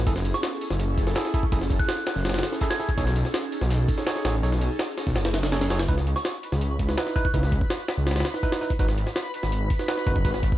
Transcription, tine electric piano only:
0.07 0.13 E4 loud
0.07 0.13 G#4 medium
0.07 0.13 A4 loud
1.07 1.13 E4 medium
1.07 1.13 G#4 medium
1.07 1.13 A4 medium
1.16 1.32 E4 medium
1.16 1.32 G#4 medium
1.16 1.32 A4 loud
1.34 1.44 E4 medium
1.34 1.44 G#4 medium
1.34 1.44 A4 loud
1.52 1.58 E4 loud
1.52 1.58 G#4 medium
1.52 1.58 A4 loud
2.52 2.58 E4 medium
2.52 2.58 G#4 medium
2.52 2.58 A4 medium
2.61 2.77 E4 medium
2.61 2.77 G#4 medium
2.61 2.77 A4 loud
2.79 2.89 E4 medium
2.79 2.89 G#4 medium
2.79 2.89 A4 loud
2.98 3.04 D#4 loud
2.98 3.04 G#4 medium
2.98 3.04 A4 medium
2.98 3.04 C#5 loud
3.98 4.04 D#4 medium
3.98 4.04 G#4 medium
3.98 4.04 A4 medium
3.98 4.04 C#5 medium
4.07 4.23 D#4 medium
4.07 4.23 G#4 medium
4.07 4.23 A4 medium
4.07 4.23 C#5 loud
4.25 4.35 D#4 medium
4.25 4.35 G#4 medium
4.25 4.35 A4 medium
4.25 4.35 C#5 loud
4.43 4.49 D#4 loud
4.43 4.49 G#4 medium
4.43 4.49 A4 medium
4.43 4.49 C#5 loud
5.43 5.49 D#4 medium
5.43 5.49 G#4 medium
5.43 5.49 A4 medium
5.43 5.49 C#5 medium
5.52 5.68 D#4 medium
5.52 5.68 G#4 medium
5.52 5.68 A4 medium
5.52 5.68 C#5 loud
5.70 5.80 D#4 medium
5.70 5.80 G#4 medium
5.70 5.80 A4 medium
5.70 5.80 C#5 loud
5.89 5.95 D#4 loud
5.89 5.95 E4 medium
5.89 5.95 B4 loud
6.89 6.95 D#4 medium
6.89 6.95 E4 medium
6.89 6.95 B4 medium
6.98 7.14 D#4 loud
6.98 7.14 E4 medium
6.98 7.14 B4 loud
7.16 7.26 D#4 medium
7.16 7.26 E4 medium
7.16 7.26 B4 loud
7.34 7.40 D#4 loud
7.34 7.40 E4 medium
7.34 7.40 B4 loud
8.34 8.40 D#4 medium
8.34 8.40 E4 medium
8.34 8.40 B4 medium
8.43 8.59 D#4 loud
8.43 8.59 E4 medium
8.43 8.59 B4 loud
8.61 8.71 D#4 medium
8.61 8.71 E4 medium
8.61 8.71 B4 loud
8.80 8.86 D#4 loud
8.80 8.86 F#4 medium
8.80 8.86 B4 loud
9.80 9.86 D#4 medium
9.80 9.86 F#4 medium
9.80 9.85 B4 medium
9.89 10.05 D#4 loud
9.89 10.05 F#4 medium
9.89 10.05 B4 loud
10.07 10.16 D#4 medium
10.07 10.16 F#4 medium
10.07 10.16 B4 loud
10.25 10.31 D#4 loud
10.25 10.31 F#4 medium
10.25 10.31 B4 loud

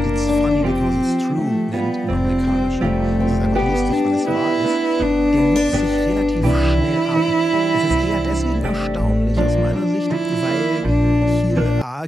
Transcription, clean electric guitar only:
0.00 0.63 F3 medium
0.00 0.72 A#3 medium
0.00 0.73 D4 medium
0.00 0.64 A#4 medium
0.64 3.54 F3 medium
0.64 2.82 G4 soft
1.74 2.81 F4 medium
2.09 2.80 C4 medium
2.81 3.54 C4 medium
2.81 3.62 F4 medium
2.81 3.56 G4 medium
3.55 4.26 B3 medium
3.55 5.73 G4 medium
4.27 4.99 B3 medium
4.64 5.74 D4 medium
5.00 5.72 B3 medium
5.73 6.53 B3 medium
5.73 7.19 D4 soft
5.73 6.43 G4 medium
6.43 9.36 E3 medium
6.43 8.63 G4 medium
7.16 7.90 C4 soft
7.54 8.63 D4 medium
7.91 8.63 C4 medium
8.64 9.45 C4 medium
8.64 9.37 D4 medium
8.64 9.45 G4 medium
9.37 10.10 F3 medium
9.37 11.57 D4 medium
10.10 10.84 F3 medium
10.48 11.56 A#3 medium
10.84 11.56 F3 medium
11.57 11.82 F3 medium
11.57 11.82 A#3 medium
11.57 11.82 D4 medium

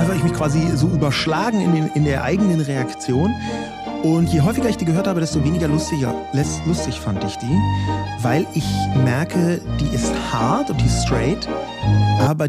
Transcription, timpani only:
0.04 0.10 A#2 soft
0.11 0.18 A#2 soft
0.19 0.26 A#2 medium
0.28 0.34 A#2 medium
0.35 0.41 A#2 medium
0.43 0.49 A#2 medium
0.50 0.56 A#2 medium
0.58 0.64 A#2 medium
0.65 0.71 A#2 medium
0.72 0.78 A#2 medium
0.80 0.87 A#2 medium
5.31 5.83 D#3 medium
11.83 12.27 G#2 medium

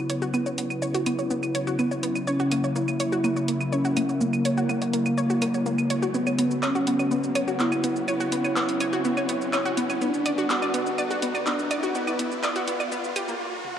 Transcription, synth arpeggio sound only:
0.10 0.14 C#5 loud
0.22 0.29 F#4 loud
0.34 0.45 B3 medium
0.46 0.53 C#5 medium
0.58 0.62 B3 medium
0.82 0.87 C#5 loud
0.94 1.02 F#4 loud
1.06 1.18 B3 medium
1.19 1.26 C#5 medium
1.31 1.35 B3 medium
1.55 1.59 C#5 loud
1.67 1.74 F#4 medium
1.79 1.90 B3 medium
1.91 1.98 C#5 medium
2.03 2.08 B3 medium
2.27 2.32 C#5 medium
2.40 2.47 F#4 loud
2.52 2.63 A#3 medium
2.64 2.71 C#5 medium
2.76 2.80 A#3 medium
3.00 3.04 C#5 loud
3.12 3.20 F#4 loud
3.24 3.35 A#3 medium
3.36 3.44 C#5 medium
3.48 3.53 A#3 medium
3.72 3.77 C#5 loud
3.85 3.92 F#4 loud
3.97 4.08 A#3 medium
4.09 4.16 C#5 medium
4.21 4.25 A#3 medium
4.45 4.50 C#5 loud
4.57 4.65 F#4 loud
4.69 4.81 A#3 medium
4.82 4.89 C#5 medium
4.93 4.98 A#3 medium
5.18 5.22 C#5 loud
5.30 5.37 F#4 loud
5.42 5.53 A#3 medium
5.54 5.61 C#5 medium
5.66 5.71 A#3 medium
5.90 5.95 C#5 loud
6.02 6.10 F#4 loud
6.14 6.26 B3 medium
6.27 6.34 C#5 medium
6.39 6.43 B3 medium
6.63 6.67 C#5 loud
6.75 6.82 F#4 medium
6.87 6.98 B3 medium
6.99 7.07 C#5 medium
7.11 7.16 B3 medium
7.35 7.40 C#5 loud
7.48 7.55 F#4 loud
7.60 7.71 B3 medium
7.72 7.79 C#5 medium
7.84 7.88 B3 medium
8.08 8.12 C#5 loud
8.20 8.28 F#4 loud
8.32 8.43 B3 medium
8.45 8.52 C#5 medium
8.56 8.61 B3 medium
8.81 8.85 C#5 loud
8.93 9.00 F#4 loud
9.05 9.16 B3 medium
9.17 9.24 C#5 medium
9.29 9.33 B3 medium
9.53 9.58 C#5 loud
9.65 9.73 F#4 loud
9.77 9.89 B3 medium
9.90 9.97 C#5 medium
10.01 10.06 B3 medium
10.26 10.30 D5 loud
10.38 10.45 F#4 loud
10.50 10.61 B3 medium
10.62 10.69 D5 medium
10.74 10.79 B3 medium
10.98 11.03 D5 loud
11.11 11.18 F#4 loud
11.22 11.34 B3 medium
11.35 11.42 D5 medium
11.47 11.51 B3 medium
11.71 11.75 D5 loud
11.83 11.90 F#4 loud
11.95 12.06 B3 medium
12.07 12.15 D5 medium
12.19 12.24 B3 medium
12.43 12.48 D5 loud
12.56 12.63 F#4 loud
12.68 12.79 B3 medium
12.80 12.87 D5 medium
12.92 12.96 B3 medium
13.16 13.24 G4 medium
13.28 13.33 A#3 medium

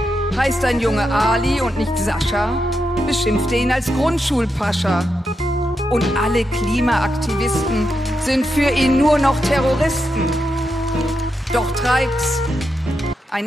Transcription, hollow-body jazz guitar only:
2.97 3.09 F3 medium
2.97 3.09 C4 medium
2.97 3.10 D#4 medium
2.97 3.10 G#4 medium
3.34 3.47 F3 medium
3.34 3.47 C4 medium
3.34 3.47 D#4 medium
3.34 3.48 G#4 medium
3.87 4.09 F3 soft
3.87 4.09 C4 medium
3.87 4.09 D#4 soft
3.87 4.10 G#4 medium
4.88 4.99 F3 soft
4.88 5.00 C4 medium
4.88 5.00 D#4 medium
4.88 5.00 G#4 medium
6.02 6.14 F3 medium
6.02 6.14 G#3 medium
6.02 6.14 C4 medium
7.54 7.66 E3 medium
7.54 7.66 A#3 medium
7.54 7.66 D#4 medium
8.81 9.03 D#3 medium
8.81 9.04 G#3 medium
8.81 9.04 C4 medium
9.57 9.79 F3 medium
9.57 9.79 G#3 medium
9.57 9.80 C#4 medium
10.19 10.31 E3 medium
10.19 10.32 A#3 medium
10.19 10.32 D#4 medium
10.94 11.07 E3 medium
10.94 11.07 A#3 medium
10.94 11.08 D#4 medium
12.48 12.60 D#3 soft
12.48 12.61 G#3 medium
12.48 12.61 C4 medium
12.86 13.14 F3 soft
12.86 13.14 G#3 medium
12.86 13.14 C#4 medium

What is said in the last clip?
Heißt ein Junge Ali und nicht Sascha, beschimpft er ihn als Grundschulpascha. Und alle Klimaaktivisten sind für ihn nur noch Terroristen. Doch treibt's ein